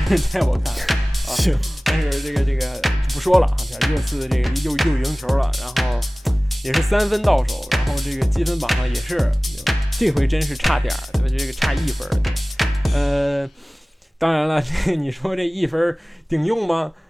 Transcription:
0.06 kick, open hi-hat
0.17 open hi-hat, shaker
0.31 closed hi-hat, shaker
0.41 kick, closed hi-hat, shaker
0.55 kick
0.66 open hi-hat, shaker
0.80 closed hi-hat, shaker
0.90 kick, clap, closed hi-hat, shaker
1.14 open hi-hat, shaker
1.28 closed hi-hat, shaker
1.39 kick, closed hi-hat, shaker
1.53 closed hi-hat
1.63 open hi-hat, shaker
1.77 closed hi-hat, shaker
1.87 kick, clap, closed hi-hat, shaker
2.02 closed hi-hat
2.12 open hi-hat, shaker
2.26 closed hi-hat, shaker
2.36 kick, closed hi-hat, shaker
2.61 open hi-hat, shaker
2.75 closed hi-hat, shaker
2.85 kick, clap, closed hi-hat, shaker
3.10 open hi-hat, shaker
3.24 closed hi-hat, shaker
3.34 kick, closed hi-hat, shaker
3.48 closed hi-hat
3.58 open hi-hat, shaker
3.72 closed hi-hat, shaker
3.82 kick, clap, closed hi-hat, shaker
3.97 kick, open hi-hat
4.07 open hi-hat, shaker
4.21 closed hi-hat, shaker
4.31 kick, closed hi-hat, shaker
4.45 kick, clap
4.56 open hi-hat, shaker
4.70 closed hi-hat, shaker
4.80 kick, clap, closed hi-hat, shaker
5.05 open hi-hat, shaker
5.19 closed hi-hat, shaker
5.29 kick, closed hi-hat, shaker
5.43 closed hi-hat
5.53 open hi-hat, shaker
5.67 closed hi-hat, shaker
5.78 kick, clap, closed hi-hat, shaker
5.92 closed hi-hat
6.02 open hi-hat, shaker
6.16 closed hi-hat, shaker
6.27 kick, closed hi-hat, shaker
6.51 open hi-hat, shaker
6.65 closed hi-hat, shaker
6.75 kick, clap, closed hi-hat, shaker
7.00 open hi-hat, shaker
7.14 closed hi-hat, shaker
7.24 kick, closed hi-hat, shaker
7.38 closed hi-hat
7.49 open hi-hat, shaker
7.63 closed hi-hat, shaker
7.73 kick, clap, closed hi-hat, shaker
7.87 kick, open hi-hat
7.97 open hi-hat, shaker
8.11 closed hi-hat, shaker
8.22 kick, closed hi-hat, shaker
8.36 kick
8.46 open hi-hat, shaker
8.60 closed hi-hat, shaker
8.70 kick, clap, closed hi-hat, shaker
8.95 open hi-hat, shaker
9.09 closed hi-hat, shaker
9.19 kick, closed hi-hat, shaker
9.33 closed hi-hat
9.44 open hi-hat, shaker
9.58 closed hi-hat, shaker
9.68 kick, clap, closed hi-hat, shaker
9.82 closed hi-hat
9.92 open hi-hat, shaker
10.06 closed hi-hat, shaker
10.17 kick, closed hi-hat, shaker
10.41 open hi-hat, shaker
10.55 closed hi-hat, shaker
10.65 kick, clap, closed hi-hat, shaker
10.90 open hi-hat, shaker
11.04 closed hi-hat, shaker
11.14 kick, closed hi-hat, shaker
11.28 closed hi-hat
11.39 open hi-hat, shaker
11.53 closed hi-hat, shaker
11.63 kick, clap, closed hi-hat, shaker
11.77 kick, open hi-hat
11.88 open hi-hat, shaker
12.02 closed hi-hat, shaker
12.12 kick, closed hi-hat, shaker
12.26 kick, clap
12.36 open hi-hat, shaker
12.50 closed hi-hat, shaker
12.60 kick, clap, closed hi-hat, shaker
12.75 closed hi-hat
12.85 kick, crash

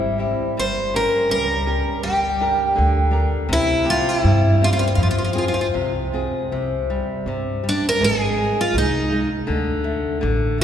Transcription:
Already playing: G#1 G3 E4
0.18 C4 E4 G4
0.57 G1 G3 C5
0.94 C#4 G4 A#4
1.29 C#2 G3 A#4
1.66 C#4 G4 A#4
2.03 G1 G3 G4
2.40 D4 G4 A#4
2.76 D2 D3
3.11 D4 G4 A#4
3.49 C2 C3
3.53 E4
3.84 C4 E4 G4
3.90 F4
4.09 E4
4.23 G2 G3
4.61 C4 E4 F4 G4
4.73 F4
4.79 F4
4.88 F4
4.95 F2 F3 F4
5.03 F4
5.11 F4
5.18 F4
5.24 F4
5.33 C4 F4 G#4
5.38 F4
5.48 F4
5.54 F4
5.61 F4
5.74 C2 C3
6.13 C4 F4 G#4
6.52 C2 C3
6.90 G3
7.26 G2 C3
7.64 G3
7.69 D4
7.89 A#4
8.01 G#1 G#3 G#4
8.38 G#3
8.61 F4
8.74 C2 G#3
8.78 D#4
9.12 G#3
9.47 D2 D3
9.84 A3
10.21 A1 D3
10.58 A3

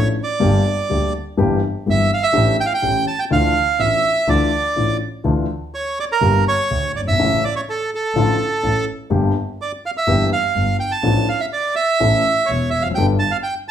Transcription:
Already playing: A1 A2 F3 A3 D4 A4
0.24 D5
0.40 G1 G2 D3 G3 A#3 G4
0.89 D2 D3 G3 A#3 G4
1.37 G1 G2 E3 G3 A#3 G4
1.86 G1 G2 E3 G3 A#3 G4
1.90 E5
2.13 F5
2.23 E5
2.33 A1 A2 E3 A3 D4 G4
2.37 A1
2.60 G5
2.66 F5
2.74 G5
2.82 A1 A2 E3 A3 C#4 G4
3.08 A5
3.19 G5
3.30 D2 D3 E3 A3 D4 F4 F5
3.79 A1 A2 E3 A3 D4 F4 E5
4.27 D2 D3 E3 A3 D4 F4 D5
4.76 A1 A2 E3 A3 D4 F4
5.24 D2 D3 E3 A3 D4 F4
5.74 C#5
6.00 D5
6.12 A#4
6.21 G1 G2 D3 G3 A#3 G4
6.48 C#5
6.70 D2 D3
6.95 G1 D5
7.01 F#1
7.08 G1 E5
7.13 G#1
7.19 A1 A2 C#3 E3 A3 E4
7.44 D5
7.56 C#5
7.70 A4
7.95 A4
8.15 A1 A2 D3 F3 A3 F4
8.63 A1 A2
9.10 G1 G2 D3 G3 A#3 G4
9.62 D5
9.86 F5
9.97 E5
10.07 G1 G2 E3 G3 A#3 G4
10.33 F5
10.55 G1 G2
10.80 G5
10.92 A5
11.03 A1 A2 F3 A3 D4 A4
11.29 F5
11.40 E5
11.53 D5
11.76 E5
12.00 A1 A2 E3 A3 C#4 A4
12.46 E1 E2 C#5
12.50 E1
12.70 E5
12.74 F1
12.80 E2 F5
12.86 F2
12.91 F#2 G5
12.97 G1 G2 G3 B3 D4 A4
13.19 A5
13.31 F5
13.43 G5

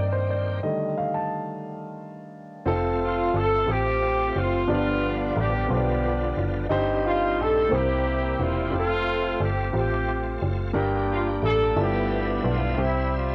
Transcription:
Already playing: G2 D#3 A#3 C4 D4 G4 D5 D#5 G5 A#5
0.13 C5
0.30 D5
0.63 D3 D#3 G3 A3 D#5
0.98 F5
1.14 A5
2.65 F1 A3 C4 D#4 F4 A4
2.73 F4
3.04 F4
3.34 G1 A4
3.66 A1 C4 F4 G4
3.71 C4 G4
4.36 F#1 F4
4.67 G1 G2 D3 F3 G3 B3 D4 F4 G4 D5
5.37 A1 G4
5.68 B1 B3 D4 F4 G4 C5
5.73 B3 D4
5.77 D5
6.37 F#1
6.69 G1 G2 G3 C4 D#4 G4 C5
7.06 F4
7.38 A#1 A4
7.69 C2 C3 G3 A#3 C4 E4 F4 G4 C5
7.74 A#3 E4 G4
7.79 G4
8.40 E1 F4
8.71 F1 A3 C4 F4 G4
8.76 A3 C4 F4 A4
9.40 G1 G4
9.72 A1 C4 F4 G4
9.77 C4 G4
10.42 F#1
10.73 G1 G2 A#3 D4 F#4 G4
10.81 G4
11.13 F4
11.43 A1 A4
11.75 G1 G2 F3 G3 A3 B3 E4 F4 G4 A4 E5
11.80 B3 D4 G4
12.44 B1
12.49 F4
12.77 C2 C3 G3 C4 D#4 G4 E5
12.81 G3 E4 E5
13.16 F4

